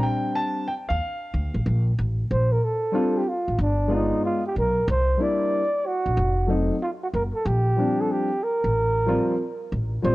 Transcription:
Already playing: grand piano G3 C4 D4
0.03 grand piano G5
0.36 grand piano A5
0.68 grand piano G5
0.89 upright bass D#2, grand piano F5
1.34 upright bass D2
1.54 upright bass A1
1.66 upright bass A#1
1.99 upright bass A1
2.31 upright bass A#1, flugelhorn C5
2.52 flugelhorn A#4
2.64 flugelhorn A4
2.92 grand piano G3 C4 D4 F4
3.18 flugelhorn G4
3.29 flugelhorn F4
3.48 upright bass A1
3.59 upright bass G1, flugelhorn D4
3.88 grand piano G#3 B3 F4 D5
3.93 flugelhorn D#4
4.25 flugelhorn F4
4.47 flugelhorn G4
4.56 upright bass B1, flugelhorn A#4
4.88 upright bass C2, flugelhorn C5
5.17 grand piano G3 A#3 D4 E4
5.22 flugelhorn D5
5.86 flugelhorn F#4
6.06 upright bass A#1
6.17 upright bass F1
6.47 grand piano F#3 A3 C4 D#4
6.82 flugelhorn F4
7.03 flugelhorn F#4
7.13 upright bass F#1, flugelhorn A#4
7.35 flugelhorn A4
7.46 upright bass A#1, flugelhorn G4
7.77 grand piano F3 G3 C4 D4
8.01 flugelhorn A4
8.12 flugelhorn G4
8.43 flugelhorn A#4
8.64 upright bass A1
9.06 grand piano F3 G3 C4 F4
9.72 upright bass A1
10.02 upright bass A#1, grand piano F3 G3 C4 F4, flugelhorn C5

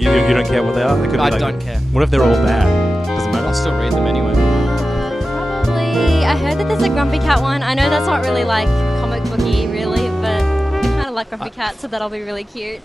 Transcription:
Already playing: grand piano F3 A#3 D#4 G4
0.01 upright bass A#1, saxophone section A#3 F4 G4 C#5, kick, open hi-hat
0.45 saxophone section A#3 F4 G4 C5, cross-stick, closed hi-hat
0.73 muted upright bass stroke, open hi-hat
0.88 upright bass G1, grand piano F3 A#3 D#4 G4, saxophone section G3 C#4 F4 A#4, kick, open hi-hat
1.31 upright bass B1, closed hi-hat
1.60 open hi-hat
1.74 upright bass C2, kick, open hi-hat
2.16 grand piano A#3 C4 E4 G4, saxophone section C4 G4 A#4 E5, snare
2.32 snare
2.46 snare
2.60 upright bass F2, grand piano F3 A#3 D#4 G#4, saxophone section C4 F4 G#4 D#5, kick, crash
3.04 saxophone section D#4 G#4 C5 G5, closed hi-hat
3.33 saxophone section D#4 G#4 C5 F5, snare, ride
3.46 upright bass C2
3.90 grand piano F3 A#3 D#4 G5, saxophone section C4 F4 G#4 D#5, cross-stick, closed hi-hat
4.33 upright bass A#1, grand piano D3 G3 C4 F4, saxophone section C4 F4 G#4 D5, kick, open hi-hat
4.66 saxophone section D4 G#4 C5 F5
4.77 saxophone section C4 F4 G#4 D5, closed hi-hat
5.06 saxophone section G#3 D4 F4 C5, muted upright bass stroke
5.20 upright bass F1, saxophone section D4 G#4 C5 F5, kick, open hi-hat
5.63 upright bass A#2, saxophone section C4 F4 G#4 D5, cross-stick, closed hi-hat
5.92 grand piano F3 A#3 D#4 A#4, saxophone section D4 G#4 C5 F5, open hi-hat
6.07 upright bass D#2, saxophone section C#4 G4 A#4 D#5, kick, open hi-hat
6.38 saxophone section A#3 F4 G4 C#5
6.50 saxophone section C#4 G4 A#4 D#5, closed hi-hat
6.79 grand piano A#3 C4 E4 G4, saxophone section C4 G4 A#4 E5, snare, ride
6.93 upright bass C2
7.08 snare
7.22 snare
7.35 upright bass C3, cross-stick, closed hi-hat
7.79 upright bass F2, saxophone section D#4 G#4 C5 F5, kick, open hi-hat
8.23 saxophone section C4 F4 G#4 D#5, closed hi-hat
8.45 saxophone section C5
8.52 saxophone section C4 F4 G#4 D5, open hi-hat
8.66 upright bass A#1, kick, open hi-hat
9.24 snare
9.38 upright bass A#2, grand piano F3 A#3 D#4 G4, snare
9.51 upright bass D#2, trombone section D#3 G3 C#4 D#4, kick, crash
9.84 trumpet F#4
9.95 upright bass F2, kick, snare, hi-hat pedal, ride
10.26 trumpet G4, ride
10.39 upright bass C#2, kick, ride
10.72 trumpet G4
10.82 upright bass A#1, kick, snare, hi-hat pedal, ride

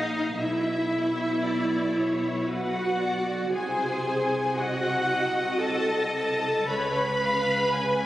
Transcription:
Already playing: double bass section A#1, cello section A#2, viola section D#4, violin section D#5 F5
0.38 double bass section B1, cello section B2, viola section E4, violin section E5
1.43 violin section D5
1.96 violin section C#5
2.47 viola section F#4, violin section B4 F#5
2.98 violin section D5
3.51 double bass section C2, cello section C3, viola section G#4, violin section C5 G#5
4.57 viola section F#4, violin section D#5 F#5
5.09 violin section D#5
5.59 viola section A4, violin section A5
6.14 viola section A4, violin section A5
6.66 double bass section C#2, cello section C#3, viola section B4, violin section C#5 B5
7.20 violin section F5
7.72 violin section G#5

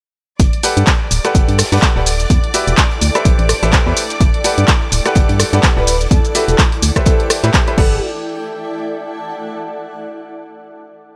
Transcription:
0.40 fm bass G1, ambient pad E4, violin section D5 D6, kick, closed hi-hat, shaker
0.53 closed hi-hat
0.59 upright piano G4 B4 D5 F#5, ambient pad A4 D5, open hi-hat
0.64 upright piano A4, closed hi-hat, shaker
0.77 fm bass G2, closed hi-hat, shaker
0.87 kick, snare, clap, closed hi-hat, shaker
1.11 fm bass D1, closed hi-hat, open hi-hat, shaker
1.25 upright piano G4 A4 B4 D5 F#5, cross-stick, closed hi-hat, shaker
1.35 fm bass G1, kick, closed hi-hat, shaker
1.48 fm bass G2, closed hi-hat
1.58 cross-stick, snare, closed hi-hat, open hi-hat, shaker
1.65 snare, closed hi-hat
1.72 fm bass G2, upright piano G4 A4 B4 D5 F#5, snare, closed hi-hat, shaker
1.77 snare, closed hi-hat
1.82 kick, snare, clap, closed hi-hat, shaker
1.96 fm bass D1, upright piano G4 A4 B4 D5 F#5, snare
2.06 open hi-hat, shaker
2.20 fm bass E1, closed hi-hat, shaker
2.30 fm bass E2, kick, closed hi-hat, shaker
2.44 closed hi-hat
2.54 upright piano F#4 G4 B4 D5 E5, closed hi-hat, open hi-hat, shaker
2.67 fm bass E1, closed hi-hat, shaker
2.77 kick, snare, clap, closed hi-hat, shaker
2.91 closed hi-hat
3.01 fm bass D2, closed hi-hat, open hi-hat, shaker
3.15 upright piano G4 A4 B4 C5 E5, cross-stick, closed hi-hat, shaker
3.25 fm bass A1, kick, closed hi-hat, shaker
3.39 fm bass A1, closed hi-hat
3.49 cross-stick, closed hi-hat, open hi-hat, shaker
3.63 fm bass A1, upright piano G4 A4 B4 C5 E5, snare, closed hi-hat, shaker
3.73 kick, snare, clap, closed hi-hat, shaker
3.87 fm bass E2, upright piano G4 A4 B4 C5 E5, snare
3.97 closed hi-hat, open hi-hat, shaker
4.10 snare, closed hi-hat, shaker
4.21 fm bass G1, kick, closed hi-hat, shaker
4.34 closed hi-hat
4.44 upright piano G4 A4 B4 D5 F#5, closed hi-hat, open hi-hat, shaker
4.58 fm bass G2, closed hi-hat, shaker
4.68 kick, snare, clap, closed hi-hat, shaker
4.92 fm bass D1, closed hi-hat, open hi-hat, shaker
5.06 upright piano G4 A4 B4 D5 F#5, cross-stick, closed hi-hat, shaker
5.15 fm bass G1, kick, closed hi-hat, shaker
5.29 fm bass G2, closed hi-hat
5.39 cross-stick, closed hi-hat, open hi-hat, shaker
5.53 fm bass G2, upright piano G4 A4 B4 D5 F#5, closed hi-hat, shaker
5.63 kick, snare, clap, closed hi-hat, shaker
5.77 fm bass D1, upright piano G4 A4 B4 D5 F#5, soft synth lead B4, snare
5.87 soft synth lead B4, open hi-hat, shaker
6.01 fm bass E1, closed hi-hat, shaker
6.11 fm bass E2, soft synth lead A4, kick, closed hi-hat, shaker
6.25 closed hi-hat, shaker
6.35 upright piano F#4 G4 B4 D5 E5, soft synth lead A4, closed hi-hat, open hi-hat, shaker
6.48 fm bass E1, soft synth lead A4, closed hi-hat, shaker
6.58 kick, snare, clap, closed hi-hat, shaker
6.72 closed hi-hat
6.82 fm bass D2, closed hi-hat, open hi-hat, shaker
6.96 upright piano G4 A4 B4 C5 E5, kick, cross-stick, closed hi-hat, shaker
7.06 soft synth lead A4, kick, closed hi-hat, shaker
7.20 closed hi-hat
7.30 cross-stick, closed hi-hat, open hi-hat, shaker
7.43 fm bass A2, upright piano G4 A4 B4 C5 E5, snare, clap, closed hi-hat, shaker
7.54 kick, snare, clap, closed hi-hat, shaker
7.67 upright piano G4 A4 B4 C5 E5, snare, closed hi-hat
7.78 fm bass G1, ambient pad E4, upright piano G4 A4 B4 D5 F#5, soft synth lead A4, kick, crash
7.86 ambient pad A4

